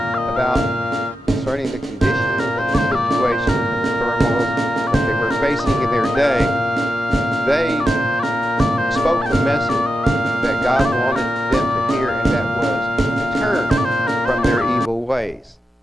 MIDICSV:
0, 0, Header, 1, 3, 480
1, 0, Start_track
1, 0, Key_signature, -2, "major"
1, 0, Tempo, 731707
1, 359, Time_signature, 2, 2, 24, 8
1, 9744, End_track
2, 0, Start_track
2, 0, Title_t, "Bagpipes"
2, 0, Program_c, 0, 109
2, 0, Note_on_c, 0, 46, 89
2, 0, Note_on_c, 0, 58, 89
2, 0, Note_on_c, 0, 70, 96
2, 94, Note_off_c, 0, 70, 0
2, 94, Note_on_c, 0, 77, 83
2, 117, Note_off_c, 0, 77, 0
2, 117, Note_on_c, 0, 75, 83
2, 238, Note_off_c, 0, 75, 0
2, 238, Note_on_c, 0, 77, 80
2, 719, Note_off_c, 0, 46, 0
2, 719, Note_off_c, 0, 58, 0
2, 719, Note_off_c, 0, 77, 0
2, 1323, Note_on_c, 0, 46, 89
2, 1323, Note_on_c, 0, 58, 89
2, 1323, Note_on_c, 0, 72, 104
2, 1571, Note_off_c, 0, 72, 0
2, 1571, Note_on_c, 0, 70, 84
2, 1695, Note_off_c, 0, 70, 0
2, 1695, Note_on_c, 0, 72, 79
2, 1798, Note_off_c, 0, 72, 0
2, 1798, Note_on_c, 0, 74, 101
2, 1823, Note_off_c, 0, 74, 0
2, 1823, Note_on_c, 0, 72, 101
2, 1914, Note_off_c, 0, 72, 0
2, 1914, Note_on_c, 0, 77, 104
2, 1935, Note_off_c, 0, 77, 0
2, 1935, Note_on_c, 0, 74, 104
2, 2177, Note_off_c, 0, 74, 0
2, 2177, Note_on_c, 0, 72, 89
2, 2232, Note_off_c, 0, 72, 0
2, 2232, Note_on_c, 0, 72, 68
2, 2289, Note_off_c, 0, 72, 0
2, 2289, Note_on_c, 0, 70, 92
2, 3195, Note_off_c, 0, 70, 0
2, 3195, Note_on_c, 0, 74, 69
2, 3241, Note_off_c, 0, 74, 0
2, 3241, Note_on_c, 0, 72, 88
2, 3481, Note_off_c, 0, 72, 0
2, 3481, Note_on_c, 0, 70, 89
2, 3670, Note_off_c, 0, 70, 0
2, 3670, Note_on_c, 0, 75, 62
2, 3715, Note_off_c, 0, 75, 0
2, 3715, Note_on_c, 0, 74, 91
2, 3966, Note_off_c, 0, 74, 0
2, 3966, Note_on_c, 0, 75, 103
2, 4036, Note_off_c, 0, 75, 0
2, 4036, Note_on_c, 0, 79, 71
2, 4087, Note_off_c, 0, 79, 0
2, 4087, Note_on_c, 0, 77, 96
2, 5119, Note_off_c, 0, 77, 0
2, 5119, Note_on_c, 0, 74, 69
2, 5157, Note_off_c, 0, 74, 0
2, 5157, Note_on_c, 0, 72, 97
2, 5376, Note_off_c, 0, 72, 0
2, 5376, Note_on_c, 0, 74, 89
2, 5398, Note_off_c, 0, 74, 0
2, 5398, Note_on_c, 0, 70, 89
2, 5640, Note_off_c, 0, 70, 0
2, 5640, Note_on_c, 0, 74, 99
2, 5759, Note_off_c, 0, 74, 0
2, 5759, Note_on_c, 0, 72, 83
2, 5875, Note_off_c, 0, 72, 0
2, 5875, Note_on_c, 0, 74, 93
2, 6047, Note_off_c, 0, 74, 0
2, 6047, Note_on_c, 0, 81, 84
2, 6074, Note_off_c, 0, 81, 0
2, 6074, Note_on_c, 0, 79, 84
2, 6116, Note_off_c, 0, 79, 0
2, 6116, Note_on_c, 0, 77, 106
2, 6358, Note_off_c, 0, 77, 0
2, 6358, Note_on_c, 0, 74, 100
2, 6469, Note_off_c, 0, 74, 0
2, 6469, Note_on_c, 0, 75, 84
2, 6587, Note_off_c, 0, 75, 0
2, 6587, Note_on_c, 0, 77, 104
2, 7059, Note_off_c, 0, 77, 0
2, 7059, Note_on_c, 0, 79, 100
2, 7082, Note_off_c, 0, 79, 0
2, 7082, Note_on_c, 0, 72, 100
2, 7118, Note_off_c, 0, 72, 0
2, 7118, Note_on_c, 0, 74, 85
2, 7165, Note_off_c, 0, 74, 0
2, 7165, Note_on_c, 0, 72, 94
2, 7294, Note_off_c, 0, 72, 0
2, 7294, Note_on_c, 0, 74, 84
2, 7319, Note_off_c, 0, 74, 0
2, 7319, Note_on_c, 0, 70, 84
2, 7569, Note_off_c, 0, 70, 0
2, 7569, Note_on_c, 0, 74, 97
2, 7810, Note_off_c, 0, 74, 0
2, 7810, Note_on_c, 0, 75, 88
2, 7928, Note_off_c, 0, 75, 0
2, 7928, Note_on_c, 0, 77, 86
2, 8989, Note_off_c, 0, 77, 0
2, 8989, Note_on_c, 0, 72, 105
2, 9036, Note_off_c, 0, 72, 0
2, 9036, Note_on_c, 0, 74, 89
2, 9084, Note_off_c, 0, 74, 0
2, 9084, Note_on_c, 0, 72, 100
2, 9231, Note_off_c, 0, 72, 0
2, 9231, Note_on_c, 0, 70, 96
2, 9352, Note_off_c, 0, 70, 0
2, 9352, Note_on_c, 0, 72, 85
2, 9436, Note_off_c, 0, 72, 0
2, 9436, Note_on_c, 0, 74, 69
2, 9466, Note_off_c, 0, 74, 0
2, 9466, Note_on_c, 0, 72, 93
2, 9562, Note_off_c, 0, 72, 0
2, 9562, Note_on_c, 0, 77, 96
2, 9587, Note_off_c, 0, 77, 0
2, 9587, Note_on_c, 0, 74, 96
2, 9744, Note_off_c, 0, 46, 0
2, 9744, Note_off_c, 0, 58, 0
2, 9744, Note_off_c, 0, 74, 0
2, 9744, End_track
3, 0, Start_track
3, 0, Title_t, "Drums"
3, 364, Note_on_c, 9, 35, 57
3, 364, Note_on_c, 9, 38, 87
3, 429, Note_off_c, 9, 35, 0
3, 429, Note_off_c, 9, 38, 0
3, 605, Note_on_c, 9, 38, 66
3, 670, Note_off_c, 9, 38, 0
3, 841, Note_on_c, 9, 35, 55
3, 841, Note_on_c, 9, 38, 94
3, 906, Note_off_c, 9, 35, 0
3, 906, Note_off_c, 9, 38, 0
3, 959, Note_on_c, 9, 38, 56
3, 1025, Note_off_c, 9, 38, 0
3, 1080, Note_on_c, 9, 38, 77
3, 1146, Note_off_c, 9, 38, 0
3, 1199, Note_on_c, 9, 38, 61
3, 1264, Note_off_c, 9, 38, 0
3, 1320, Note_on_c, 9, 35, 63
3, 1320, Note_on_c, 9, 38, 95
3, 1386, Note_off_c, 9, 35, 0
3, 1386, Note_off_c, 9, 38, 0
3, 1446, Note_on_c, 9, 38, 29
3, 1511, Note_off_c, 9, 38, 0
3, 1564, Note_on_c, 9, 38, 68
3, 1630, Note_off_c, 9, 38, 0
3, 1802, Note_on_c, 9, 35, 60
3, 1802, Note_on_c, 9, 38, 104
3, 1868, Note_off_c, 9, 35, 0
3, 1868, Note_off_c, 9, 38, 0
3, 2038, Note_on_c, 9, 38, 78
3, 2104, Note_off_c, 9, 38, 0
3, 2278, Note_on_c, 9, 35, 61
3, 2278, Note_on_c, 9, 38, 98
3, 2344, Note_off_c, 9, 35, 0
3, 2344, Note_off_c, 9, 38, 0
3, 2520, Note_on_c, 9, 38, 73
3, 2586, Note_off_c, 9, 38, 0
3, 2759, Note_on_c, 9, 35, 63
3, 2759, Note_on_c, 9, 38, 109
3, 2824, Note_off_c, 9, 35, 0
3, 2824, Note_off_c, 9, 38, 0
3, 2880, Note_on_c, 9, 38, 66
3, 2946, Note_off_c, 9, 38, 0
3, 3000, Note_on_c, 9, 38, 85
3, 3066, Note_off_c, 9, 38, 0
3, 3124, Note_on_c, 9, 38, 66
3, 3190, Note_off_c, 9, 38, 0
3, 3240, Note_on_c, 9, 35, 62
3, 3240, Note_on_c, 9, 38, 98
3, 3306, Note_off_c, 9, 35, 0
3, 3306, Note_off_c, 9, 38, 0
3, 3481, Note_on_c, 9, 38, 71
3, 3546, Note_off_c, 9, 38, 0
3, 3602, Note_on_c, 9, 38, 30
3, 3667, Note_off_c, 9, 38, 0
3, 3721, Note_on_c, 9, 35, 60
3, 3721, Note_on_c, 9, 38, 97
3, 3787, Note_off_c, 9, 35, 0
3, 3787, Note_off_c, 9, 38, 0
3, 3961, Note_on_c, 9, 38, 72
3, 4027, Note_off_c, 9, 38, 0
3, 4199, Note_on_c, 9, 35, 58
3, 4199, Note_on_c, 9, 38, 102
3, 4265, Note_off_c, 9, 35, 0
3, 4265, Note_off_c, 9, 38, 0
3, 4439, Note_on_c, 9, 38, 72
3, 4504, Note_off_c, 9, 38, 0
3, 4678, Note_on_c, 9, 35, 57
3, 4678, Note_on_c, 9, 38, 89
3, 4744, Note_off_c, 9, 35, 0
3, 4744, Note_off_c, 9, 38, 0
3, 4800, Note_on_c, 9, 38, 52
3, 4865, Note_off_c, 9, 38, 0
3, 5039, Note_on_c, 9, 38, 59
3, 5104, Note_off_c, 9, 38, 0
3, 5160, Note_on_c, 9, 35, 55
3, 5160, Note_on_c, 9, 38, 96
3, 5226, Note_off_c, 9, 35, 0
3, 5226, Note_off_c, 9, 38, 0
3, 5402, Note_on_c, 9, 38, 61
3, 5468, Note_off_c, 9, 38, 0
3, 5520, Note_on_c, 9, 38, 28
3, 5586, Note_off_c, 9, 38, 0
3, 5641, Note_on_c, 9, 35, 63
3, 5641, Note_on_c, 9, 38, 103
3, 5706, Note_off_c, 9, 35, 0
3, 5706, Note_off_c, 9, 38, 0
3, 5879, Note_on_c, 9, 38, 76
3, 5945, Note_off_c, 9, 38, 0
3, 6121, Note_on_c, 9, 35, 62
3, 6121, Note_on_c, 9, 38, 105
3, 6186, Note_off_c, 9, 35, 0
3, 6186, Note_off_c, 9, 38, 0
3, 6363, Note_on_c, 9, 38, 78
3, 6429, Note_off_c, 9, 38, 0
3, 6603, Note_on_c, 9, 35, 58
3, 6603, Note_on_c, 9, 38, 94
3, 6668, Note_off_c, 9, 35, 0
3, 6668, Note_off_c, 9, 38, 0
3, 6722, Note_on_c, 9, 38, 52
3, 6788, Note_off_c, 9, 38, 0
3, 6842, Note_on_c, 9, 38, 70
3, 6908, Note_off_c, 9, 38, 0
3, 6961, Note_on_c, 9, 38, 52
3, 7027, Note_off_c, 9, 38, 0
3, 7081, Note_on_c, 9, 35, 51
3, 7081, Note_on_c, 9, 38, 89
3, 7147, Note_off_c, 9, 35, 0
3, 7147, Note_off_c, 9, 38, 0
3, 7322, Note_on_c, 9, 38, 67
3, 7388, Note_off_c, 9, 38, 0
3, 7444, Note_on_c, 9, 38, 28
3, 7509, Note_off_c, 9, 38, 0
3, 7561, Note_on_c, 9, 35, 54
3, 7561, Note_on_c, 9, 38, 95
3, 7626, Note_off_c, 9, 35, 0
3, 7626, Note_off_c, 9, 38, 0
3, 7799, Note_on_c, 9, 38, 81
3, 7865, Note_off_c, 9, 38, 0
3, 8038, Note_on_c, 9, 35, 62
3, 8038, Note_on_c, 9, 38, 97
3, 8104, Note_off_c, 9, 35, 0
3, 8104, Note_off_c, 9, 38, 0
3, 8280, Note_on_c, 9, 38, 76
3, 8345, Note_off_c, 9, 38, 0
3, 8518, Note_on_c, 9, 35, 60
3, 8518, Note_on_c, 9, 38, 104
3, 8584, Note_off_c, 9, 35, 0
3, 8584, Note_off_c, 9, 38, 0
3, 8635, Note_on_c, 9, 38, 59
3, 8701, Note_off_c, 9, 38, 0
3, 8758, Note_on_c, 9, 38, 83
3, 8823, Note_off_c, 9, 38, 0
3, 8878, Note_on_c, 9, 38, 61
3, 8944, Note_off_c, 9, 38, 0
3, 8995, Note_on_c, 9, 35, 58
3, 8995, Note_on_c, 9, 38, 98
3, 9061, Note_off_c, 9, 35, 0
3, 9061, Note_off_c, 9, 38, 0
3, 9119, Note_on_c, 9, 38, 30
3, 9185, Note_off_c, 9, 38, 0
3, 9236, Note_on_c, 9, 38, 69
3, 9301, Note_off_c, 9, 38, 0
3, 9358, Note_on_c, 9, 38, 28
3, 9424, Note_off_c, 9, 38, 0
3, 9475, Note_on_c, 9, 35, 56
3, 9475, Note_on_c, 9, 38, 110
3, 9541, Note_off_c, 9, 35, 0
3, 9541, Note_off_c, 9, 38, 0
3, 9714, Note_on_c, 9, 38, 72
3, 9744, Note_off_c, 9, 38, 0
3, 9744, End_track
0, 0, End_of_file